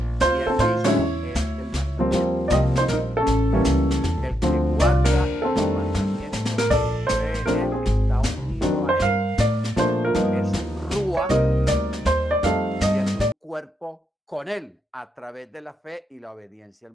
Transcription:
Already playing: A#1
0.20 D2 F4 C5, snare, hi-hat pedal
0.46 C4 A4, muted upright bass stroke
0.58 A2 F4 C5, snare
0.84 D3 F#3 G#3 C#4 E4 C#5, snare, ride
0.96 E2, brush sweep
1.34 D2, snare, hi-hat pedal
1.72 C#2, snare
1.99 F3 G3 A#3 C4
2.11 D#2 F3 G3 A#3 C4, brush sweep, snare
2.48 C2 F3 G3 A#3 D5, snare, hi-hat pedal
2.52 C4 G4 D#5
2.76 C5, snare
2.81 D#4
2.88 A#1 A#4, snare
2.93 D#4
3.17 C#4 A4
3.27 A1, brush sweep, snare
3.53 E3 G3 A#3 C#4
3.65 C#2, snare, hi-hat pedal
3.91 snare
4.04 E2, snare
4.17 C#2
4.29 A1
4.42 D2 D3 F3 C4, brush sweep, snare
4.79 C2 F4 D5, snare, hi-hat pedal
5.04 D4 A#4, snare, ride
5.18 D#2
5.42 C4 A4
5.56 F2 D#3 G3 A3 D4, brush sweep, snare
5.94 G2, snare
6.19 muted upright bass stroke
6.32 A2, snare, hi-hat pedal
6.45 snare
6.58 A#4, snare
6.70 A#1 A4 D5, brush sweep, kick, snare, crash
7.07 A1 C5, snare, hi-hat pedal
7.34 snare
7.46 A#1 F3 A3 C4 D4 A#4, snare
7.61 G4
7.72 C4 G#4
7.86 G#1, brush sweep, snare
8.23 D#2, snare, hi-hat pedal
8.37 C2
8.49 G#1
8.61 F2 D#3 F#3 C4 D4, snare
8.89 C5
9.00 G2 F5, brush sweep, snare
9.04 A#4
9.38 A2 D5, snare, hi-hat pedal
9.64 snare
9.76 A#2 F3 A3 A#3 D4 C5, snare
10.05 F4 A#4
10.14 G2 F3 A#3 B3 D#4, brush sweep, snare
10.53 D#2, snare
10.91 C#2, snare, hi-hat pedal
11.17 C#5, muted upright bass stroke
11.29 C2 G3 A#3 C4 D#4 A#4 D#5, brush sweep, snare
11.66 D2 D5, snare, hi-hat pedal
11.93 snare
12.05 D#2 C5, snare
12.31 D5
12.43 F2 G3 A3 C4 D#4 A4 F5, brush sweep, snare
12.81 G2 D#5, snare, hi-hat pedal
13.06 snare
13.19 A2 D5, snare

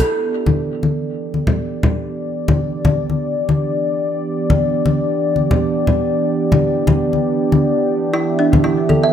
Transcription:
0.07 E3 B3 D4 G4 D5
0.46 high conga, low conga
0.83 high conga
1.34 high conga
1.47 low conga
1.83 low conga
2.48 high conga, low conga
2.85 high conga, low conga
3.10 high conga
3.49 high conga
4.50 high conga, low conga
4.86 high conga
5.36 high conga
5.51 low conga
5.87 low conga
6.52 high conga, low conga
6.87 high conga, low conga
7.13 high conga
7.52 high conga
8.13 E4 E5
8.39 D4
8.53 high conga, low conga
8.64 E4
8.89 A4, high conga
9.03 E5

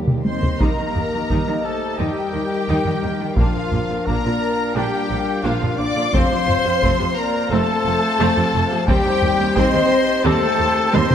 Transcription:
Already playing: D#2 G3 A#3 G4 A#4
0.07 taiko mid
0.24 C4 C5 D#5 C6, taiko high
0.43 taiko low
0.60 D#2 D#3 G3 A#3 D#4 G4 A#4 D#5 A#5, taiko
0.78 D#3 G3
0.95 D#2 D#3 A#3, taiko low-mid
1.12 D#3 G3
1.30 D#2 D#3 G3 D#4, taiko
1.47 D#3 G3
1.63 A3 A4 C5 A5
1.98 D#2 D#3 G3 D#4 G4 A#4 G5
2.34 D#2 D#3 A#3
2.69 D#2 D#3 G3 D#4
2.85 D#3 G3, taiko low-mid
3.02 D#2 D#3 A#3
3.19 D#3 G3
3.35 A#1 A#2 F3 A#3 D4 F4 A#4 F5, taiko
3.55 A#2 D3 F3
3.72 A#1 A#2 F3 A#3, taiko low-mid
3.90 A#2 D3 F3
4.05 A#1 A#2 A#3 D4 A#4 D5 A#5, taiko
4.25 A#2 D3 F3
4.74 A#1 A#2 G3 A#3 D4 G4 A#4 G5
5.09 A#1 A#2 F3 A#3
5.43 A#1 A#2 F3 A#3 D4 F4 A#4 F5
5.61 A#2 D3 F3, taiko low-mid
5.77 A#1 A#2 F3 A#3 D4 D5 F5 D6
5.95 A#2 D3 F3
6.11 F1 F2 A3 C4 C5 F5 C6, taiko
6.29 F2 C3 F3
6.47 F1 F2 F3 A3, taiko low-mid
6.64 F2 C3 F3
6.81 F1 F2 A3 C4, taiko
6.99 F2 C3 F3
7.16 A#3 A#4 D5 A#5
7.50 F1 F2 A3 C4 A4 C5 A5
7.86 F1 F2 F3 A3
8.19 F1 F2 A3 C4
8.37 F2 C3 F3, taiko low-mid
8.54 F1 F2 F3 A3
8.70 F2 C3 F3
8.87 D#2 G3 C4 D#4 G4 C5 G5, taiko
9.04 D#2 C3 D#3
9.22 D#2 D#3 G3, taiko low-mid
9.40 D#2 C3 D#3
9.56 D#2 G3 C4 C5 D#5 C6, taiko
9.73 D#2 C3 D#3
10.24 D#2 G3 A3 C4 A4 C5 A5
10.58 D#2 D#3 G3
10.92 D#2 G3 C4 C5 D#5 C6, taiko high
11.09 D#2 C3 D#3, taiko mid

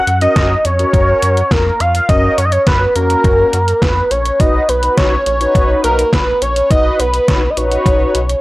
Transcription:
Already playing: F#5
0.07 F#2, closed hi-hat
0.21 C#4 F#4 A#4 D#5, closed hi-hat
0.36 F#2, kick, snare, closed hi-hat
0.58 D#5
0.65 F2 C#5, closed hi-hat
0.79 C#4 F#4 A#4, closed hi-hat
0.93 F#2, kick, closed hi-hat
1.22 F#2, closed hi-hat
1.37 closed hi-hat
1.51 F2 A#4, kick, snare, closed hi-hat
1.80 F2 F5, closed hi-hat
1.95 closed hi-hat
2.09 F#2 C#4 F#4 A#4 D#5, kick, closed hi-hat
2.38 F#2 C#5, closed hi-hat
2.45 D#5
2.52 C#5, closed hi-hat
2.67 F#2 C#4 F#4 A#4 B4, kick, snare, closed hi-hat
2.96 F2 C#4 F#4 A#4, closed hi-hat
3.10 closed hi-hat
3.24 F#2, kick, closed hi-hat
3.53 F#2, closed hi-hat
3.68 closed hi-hat
3.82 F2 B4, kick, snare, closed hi-hat
4.11 A#1 C#5, closed hi-hat
4.25 closed hi-hat
4.40 B1 D#4 F#4 B4 D#5, kick, closed hi-hat
4.69 B1 B4, closed hi-hat
4.83 D#4 F#4 B4, closed hi-hat
4.97 B1 C#5, kick, snare, closed hi-hat
5.26 A#1 C#5, closed hi-hat
5.41 D#4 F#4 B4, closed hi-hat
5.55 B1, kick, closed hi-hat
5.84 B1 A#4, closed hi-hat
5.99 closed hi-hat
6.13 A#1 B4, kick, snare, closed hi-hat
6.42 A#1 C#5, closed hi-hat
6.56 closed hi-hat
6.71 B1 D#4 F#4 B4 D#5, kick, closed hi-hat
6.99 B1 B4, closed hi-hat
7.14 closed hi-hat
7.28 B1 D#4 F#4 C#5, kick, snare, closed hi-hat
7.50 D#5
7.57 A#1 D#4 F#4 B4 C#5, closed hi-hat
7.72 closed hi-hat
7.86 B1, kick, closed hi-hat
8.15 B1, closed hi-hat
8.29 closed hi-hat

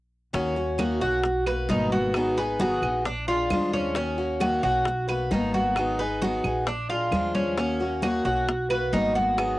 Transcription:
0.33 D#2 D#3 A#3 C#4 F#4, high bongo, high conga
0.56 A#3 C#4 F#4, high bongo, high conga
0.78 D#3 A#3 C#4 F#4, high bongo, high conga, claves
1.01 B1 C#4 F#4, high bongo, high conga
1.24 muted steel-string acoustic guitar stroke, high bongo, high conga
1.46 A#3 B3 F#4 B4, high bongo, high conga, claves
1.69 G#1 B2 D#3 A#3 B3 D#4 F#4, high bongo, low bongo, high conga
1.92 F#4, high conga
2.14 D#3 F#3 B3 D#4 G#4, high bongo, claves
2.37 B3 D#4 G#4 B4, high bongo, high conga
2.60 D#3 F#3 B3 D#4 F#4 G#4, high bongo, high conga
2.82 A#1 B3 D#4 G#4, high bongo, high conga, claves
3.05 D4, muted steel-string acoustic guitar stroke, high bongo, high conga
3.28 G#3 D4 F4, high bongo, high conga
3.50 D#2 F3 G#3 D4 F4, high bongo, low bongo, high conga, claves
3.73 C#4, high conga
3.95 D#3 A#3 C#4 F#4, high bongo, high conga
4.18 A#3 C#4 F#4, high bongo, high conga
4.40 D#3 A#3 C#4 F#4, high bongo, high conga, claves
4.63 B1 A#3 C#4 F#4, high bongo, high conga
4.85 muted steel-string acoustic guitar stroke, high bongo, high conga
5.08 A#3 B3 F#4 B4, high bongo, high conga, claves
5.31 G#1 B2 D#3 A#3 B3 D#4 F#4, high bongo, low bongo, high conga
5.54 F#4, high conga
5.76 D#3 F#3 B3 D#4 G#4, high bongo, high conga, claves
5.99 B3 D#4 G#4 B4, high bongo, high conga
6.22 D#3 F#3 B3 D#4 F#4 G#4, high bongo, high conga
6.44 A#1 B3 D#4 G#4, high bongo, high conga, claves
6.67 D4, muted steel-string acoustic guitar stroke, high bongo, high conga
6.90 G#3 D4 F4, high bongo, high conga
7.11 D#2 F3 G#3 D4 F4, high bongo, low bongo, high conga, claves
7.35 C#4, high conga
7.57 D#3 A#3 C#4 F#4, high bongo, high conga
7.80 A#3 C#4 F#4, high bongo, high conga
8.02 D#3 A#3 C#4 F#4, high bongo, high conga, claves
8.25 B1 A#3 C#4 F#4, high bongo, high conga
8.48 muted steel-string acoustic guitar stroke, high bongo, high conga
8.70 A#3 B3 F#4 B4, high bongo, high conga, claves
8.93 G#1 B2 D#3 A#3 B3 D#4 F#4, high bongo, low bongo, high conga
9.15 F#4, high conga
9.38 D#3 F#3 B3 D#4 G#4, high bongo, high conga, claves

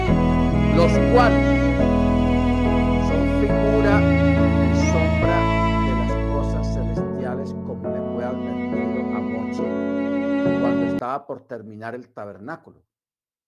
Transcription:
Already playing: E3 A3 E4 F#4 C#5 C#6
0.07 E1 E2 E3 G#3 B3 E4 B4 C#5 G#5
0.51 B1 G#3
0.93 G#3 C#4 E4 C#5
1.78 E1 G#3 B3 E4 C#5
2.65 G#3 E4 G#4
3.09 C#4
3.49 A1 A2 A3 C#4 E4 C#5 A5
3.92 E2
4.36 A3 E4 C#5
4.81 D#4
5.22 A1 A3 E4 C#5
6.09 A3 E4 C#5
6.96 F#1 F#2 A3 F#4 C#5
7.84 A3 B3 F#4 D#5
8.71 A3 F#4 C#5
9.58 A3 F#4 B4
9.64 C#4
10.45 F#1 F#2 A3 F#4 C#5

